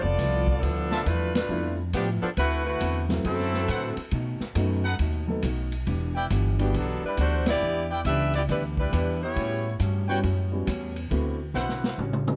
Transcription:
0.02 F1 B3 F4 A4 D5
0.17 C2 G2 F3 B3 E4, kick, snare, hi-hat pedal, ride
0.47 kick
0.61 D2 G2 F3 B3 D4 E4 A4, kick, ride
0.91 F4 B4 E5 A5, snare
1.05 E2 G2 F3 A3 B3 D4 E4 F4 B4, kick, hi-hat pedal, ride
1.35 A3 D4 F4 B4, snare, ride
1.49 F2 G2 F3 A3 B3 D4 E4
1.93 G2 A2 F3 B3 D4 E4 G4, kick, hi-hat pedal, ride
2.22 F3 B3 D4 A4, muted upright bass stroke
2.37 D2 D3 A3 C4 E4 F#4 B4 F#5, kick, ride
2.66 A3 E4 F#4 B4
2.80 E2 D3 C4 F#4 B4, kick, hi-hat pedal, ride
3.09 F#3 A3 B3 C4 E4, snare, ride
3.24 F#2 D3 F#3 C4 E4 F#4 A4 B4, kick, ride
3.40 snare
3.54 snare
3.68 A2 D3 C4 E4 F#4 B4 C5 F#5, kick, hi-hat pedal, ride
3.97 muted upright bass stroke, ride
4.11 B2 A3 D#4 F#4, kick, ride
4.40 muted upright bass stroke, snare
4.55 F#2 B2 F#3 A3 B3 D#4 F#4, kick, hi-hat pedal, ride
4.84 D#4 A4 B4 F#5
4.99 D#2 B2 A3 D#4 F#4, kick, ride
5.27 F#3 A3 B3 D#4 A4
5.42 B1 B2 A3 D#4 F#4, kick, hi-hat pedal, ride
5.72 ride
5.87 E1 E3 B3 D4 G4, kick, ride
6.15 E4 B4 D5 G5
6.30 G1 E3 B3 D4 G4, kick, hi-hat pedal, ride
6.59 E3 G3 B3 D4 E4 F#4 G4, ride
6.73 B1 E3 F#3 B3 D4 G4 A4, kick, ride
7.03 G3 D4 E4 B4, muted upright bass stroke
7.17 D2 E3 A3 B3 D4 F#4 G4 C5, kick, hi-hat pedal, ride
7.46 B3 E4 G4 D5, snare, ride
7.60 E2 E3 B3 D4 G4
7.90 E4 B4 D5 G5
8.04 C#2 E3 B3 D4 G4 B4 E5, kick, hi-hat pedal, ride
8.34 B3 E4 G4 D5, ride
8.48 D2 E3 G3 B3 D4 E4 G4 B4, kick, ride
8.77 G3 D4 E4 B4, kick
8.91 E2 E3 B3 D4 G4, kick, hi-hat pedal, ride
9.23 B3 E4 G4 C#5
9.36 A2 G3 C#4 F#4, kick, ride
9.80 G2 A2 G3 C#4 F#4, kick, hi-hat pedal, ride
10.08 G3 B3 C#4 E4 F#4 B4 C#5 G5
10.23 F#2 A2 G3 C#4 F#4, kick, ride
10.52 G3 B3 C#4 E4 F#4
10.66 E2 A2 G3 C#4 F#4, kick, hi-hat pedal, ride
10.96 ride
11.10 D2 D3 A3 B3 C4 E4 F#4 B4, kick, ride
11.54 B1 D3 C4 E4 F#4 B4 C5 F#5, snare, hi-hat pedal
11.69 snare
11.84 snare
11.98 A1 A2 G3 C#4 F#4, mid tom
12.13 mid tom
12.27 G3 B3 C#4 E4 F#4, mid tom

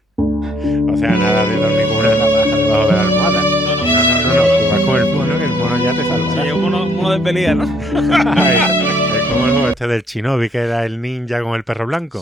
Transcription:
0.18 D2
0.64 D3
1.09 F#3 B4
1.54 D3 C#5
2.01 A3
2.45 D3
2.90 F#3 D5
3.35 D3
3.81 E2 E5
4.26 E3 C#5
4.72 G3
5.18 E3 B4
5.64 B3
6.09 E3
6.55 G3
7.01 E3
7.47 D2
7.92 D3
8.37 F#3 E5
8.82 D3 D5
9.29 B3 C#5

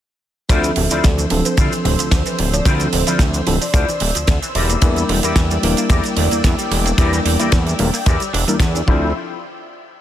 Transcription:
0.49 D2 C3 F3 C4 D4 E4 F4 A4 C5 D5 E5 E6, kick, closed hi-hat, ride, shaker
0.64 E3, closed hi-hat, shaker
0.76 D1 C3, open hi-hat
0.91 D2 F3 E4 F4 C5 D5, closed hi-hat, shaker
1.04 D2 C3, kick, snare, closed hi-hat, ride, shaker
1.18 E3, muted clean electric guitar stroke, closed hi-hat, shaker
1.30 D1 C3 F3 C4 D4 A4, open hi-hat
1.45 F3 C5, closed hi-hat, shaker
1.57 D2 C3 E4 F4 C5 D5, kick, closed hi-hat, ride, shaker
1.72 E3, closed hi-hat, shaker
1.84 D1 C3, muted clean electric guitar stroke, open hi-hat
1.99 D2 F3, muted clean electric guitar stroke, closed hi-hat, shaker
2.11 D2 C3, kick, snare, closed hi-hat, ride, shaker
2.26 E3, closed hi-hat, shaker
2.39 D1 C3, muted clean electric guitar stroke, open hi-hat
2.53 F3 D5, closed hi-hat, shaker
2.65 D2 C3 F3 C4 D4 E4 F4 A4 C5 D5, kick, closed hi-hat, ride, shaker
2.80 E3, closed hi-hat, shaker
2.93 D1 C3, open hi-hat
3.07 D2 F3 E4 F4 C5 D5, closed hi-hat, shaker
3.19 D2 C3, kick, snare, closed hi-hat, ride, shaker
3.34 E3, muted clean electric guitar stroke, closed hi-hat, shaker
3.46 D1 C3 F3 C4 D4 E4 A4, open hi-hat
3.61 F3 D5, open hi-hat, shaker
3.74 D2 C3 E4 F4 C5 D5, kick, closed hi-hat, ride, shaker
3.88 E3, closed hi-hat, shaker
4.00 D1 C3, muted clean electric guitar stroke, open hi-hat
4.15 D2 F3, muted clean electric guitar stroke, closed hi-hat, shaker
4.27 D2 C3, kick, snare, closed hi-hat, ride, shaker
4.42 E3, closed hi-hat, shaker
4.55 E1 D3 E4 G4 A#4 D5 G5, open hi-hat
4.69 A#3, closed hi-hat, shaker
4.81 E2 D3 G3 A#3 D4 E4 A#4, kick, closed hi-hat, ride, shaker
4.96 G3, closed hi-hat, shaker
5.09 E1 D3, open hi-hat
5.23 E2 A#3 E4 G4 A#4 D5, closed hi-hat, shaker
5.36 E2 D3, kick, snare, closed hi-hat, ride, shaker
5.50 G3, muted clean electric guitar stroke, closed hi-hat, shaker
5.62 E1 D3 G3 A#3 D4 E4 A#4, open hi-hat
5.77 A#3, closed hi-hat, shaker
5.89 E2 D3 E4 G4 A#4 D5, kick, closed hi-hat, ride, shaker
6.04 G3, closed hi-hat, shaker
6.17 E1 D3, muted clean electric guitar stroke, open hi-hat
6.31 E2 A#3, muted clean electric guitar stroke, closed hi-hat, shaker
6.44 E2 D3, kick, snare, closed hi-hat, ride, shaker
6.58 G3, closed hi-hat, shaker
6.71 E1 D3, muted clean electric guitar stroke, open hi-hat
6.85 A#3, closed hi-hat, shaker
6.97 E2 D3 G3 A#3 D4 E4 G4 A#4 D5, kick, closed hi-hat, ride, shaker
7.13 G3, closed hi-hat, shaker
7.25 E1 D3, open hi-hat
7.39 E2 A#3 E4 G4 A#4 D5, closed hi-hat, shaker
7.52 E2 D3, kick, snare, closed hi-hat, ride, shaker
7.67 G3, muted clean electric guitar stroke, closed hi-hat, shaker
7.79 E1 D3 G3 A#3 D4 E4 A#4, open hi-hat
7.93 A#3, open hi-hat, shaker
8.06 E2 D3 E4 G4 A#4 D5, kick, closed hi-hat, ride, shaker
8.20 G3, closed hi-hat, shaker
8.33 E1 D4, muted clean electric guitar stroke, open hi-hat
8.47 E2 G3 A#3 D4 E4 A#4, muted clean electric guitar stroke, closed hi-hat, shaker
8.60 E2 D3, kick, snare, closed hi-hat, ride, shaker
8.75 D4, closed hi-hat, shaker
8.86 D2 C3 F3 C4 D4 E4 F4 A4 C5, kick

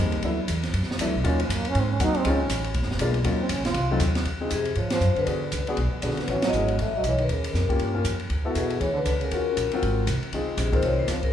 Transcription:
Already playing: C#3 F3 G3 A#3 C4 D#4
0.06 D#2
0.12 C#2, ride
0.23 D2 F#3 A3 B3 D4 E4, kick, ride
0.48 E2, kick, hi-hat pedal, ride
0.63 snare, ride
0.73 F#2, kick, ride
0.83 snare
0.91 snare
0.98 E2 F#3 A3 B3 D4 E4, kick, hi-hat pedal, ride
1.07 D2
1.15 B1
1.24 D#2 F#3 A#3 C#4 D#4 F4, kick, ride
1.40 F3, ride
1.49 F#2, kick, hi-hat pedal, ride
1.54 A#3
1.65 ride
1.69 C#4
1.75 G#2, kick, ride
1.79 C4
1.92 C#4
1.99 D#2 F#3 A#3 C4 D#4 F#4, kick, hi-hat pedal, ride
2.04 D#4
2.14 muted upright bass stroke, ride
2.18 C4
2.25 C#2 G#3 C4 C#4 D#4 F4, kick, ride
2.29 C#4
2.49 A1, kick, hi-hat pedal, ride
2.64 ride
2.74 A#1, kick, ride
2.83 G#1, snare
2.91 F1, snare
2.99 B1 G#3 A#3 B3 D4 F4, kick, hi-hat pedal, ride
3.14 ride
3.24 D#2 F#3 A#3 C#4 D#4 F4, kick, ride
3.41 C4
3.49 C#2 C#4, kick, hi-hat pedal, ride
3.60 A#1
3.65 F#1 F4, snare, ride
3.74 C2, kick, ride
3.91 F#3 A3 C4 D#4 F4
4.00 D#2, kick, hi-hat pedal, ride
4.15 snare, ride
4.25 C#2, kick, ride
4.41 C4 D#4 F4 G#4
4.50 F2 C3 G#4, kick, hi-hat pedal, ride
4.65 ride
4.75 G#2 F3 C#5, kick, ride
4.90 F3 C5, snare, ride
5.00 F#2, hi-hat pedal
5.16 D3 B4, muted upright bass stroke, ride
5.26 E2 B3 D4 F#4 G#4, kick, ride
5.52 C#2, kick, hi-hat pedal, ride
5.67 B3 D4 F#4 G#4, ride
5.77 B1, kick, ride
6.02 A#1 D3 B3 D4 F#4 G#4, kick, hi-hat pedal, ride
6.06 B4
6.11 snare
6.17 muted upright bass stroke, snare, ride
6.27 A1 E3 B3 C#4 E4 F#4 C#5, kick, ride
6.42 F#3, snare, ride
6.48 D#5
6.53 G#1 B3 C#4 E4 G#4, hi-hat pedal
6.68 ride
6.79 A1 A3 E5, kick, ride
6.96 F#3 D#5
7.04 B1 E3, kick, hi-hat pedal, ride
7.08 C#5
7.18 D#3, ride
7.23 B4
7.29 D#2 C#3 A#4, kick, ride
7.44 ride
7.54 F2, kick, snare, hi-hat pedal
7.69 A#3 C#4 F4 G4, kick, ride
7.79 G2, kick, ride
7.94 A#3 C#4 F4 A#4
8.04 F2, kick, hi-hat pedal, ride
8.20 ride
8.30 D2, kick, ride
8.45 B3 E4 F#4 A4
8.55 E2 B2 G#4, kick, hi-hat pedal, ride
8.70 ride
8.80 D2 E3 C#5, kick, ride
8.93 D3
8.97 B4
9.03 C#2 D3, kick, hi-hat pedal, ride
9.07 B4
9.19 C#3, ride
9.25 A#4
9.31 D#2 C#4 F4 F#4 A#4, kick, ride
9.57 A#1, kick, hi-hat pedal, ride
9.71 C4 F4 F#4 A#4, ride
9.82 G#1, kick, ride
10.07 C2, kick, hi-hat pedal, ride
10.23 muted upright bass stroke, ride
10.32 C#2 C4 D#4 F4 G#4, kick, ride
10.57 A#1 C3 G#4, kick, hi-hat pedal, ride
10.72 D#3 C4 D#4 F4 A#4 C5, kick, ride
10.82 C2 F3 C#5, kick, ride
10.99 D#3 C5
11.08 C#2 F3 C5, kick, snare, hi-hat pedal, ride
11.23 C#3 A#4, kick, ride

